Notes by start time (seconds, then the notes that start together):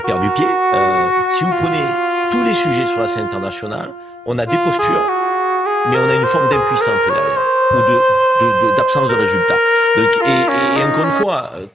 0.04 F#4
1.52 F4
4.48 F4
4.79 G#4
5.08 F#4
5.66 G#4
5.95 A#4
6.24 C5
6.52 G#4
6.81 A#4
7.10 C#5
7.37 C5
9.09 A#4
10.21 F4
10.49 C#4
10.77 D#4
11.04 C#4